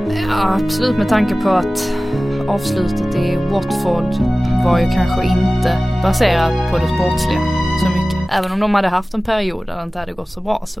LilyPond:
<<
  \new Staff \with { instrumentName = "Violin section" } { \time 4/4 \key b \lydian \tempo 4 = 58 r1 | fis''2 gis''8 ais''8 b''4 | }
  \new Staff \with { instrumentName = "String section" } { \time 4/4 \key b \lydian << { <gis, dis' b'>2 <cis eis' cis''>2 | <dis' fis'>1 | } \\ { gis1 | fis1 | } >> }
  \new Staff \with { instrumentName = "Felt piano" } { \clef bass \time 4/4 \key b \lydian gis,8 dis8 b8 gis'8 cis,8 gis,8 <cis cis''>8 <gis gis''>8 | b,8 fis8 fis'4 b'4 dis'8 fis8 | }
  \new Staff \with { instrumentName = "Fretless electric bass" } { \clef bass \time 4/4 \key b \lydian r1 | b,,8. b,,16 b,,4. dis,4. | }
>>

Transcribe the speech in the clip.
ja, absolut med tanke på att avslutet i Watford var ju kanske inte baserad på det sportsliga så mycket. Även om de hade haft en period där det inte hade gått så bra så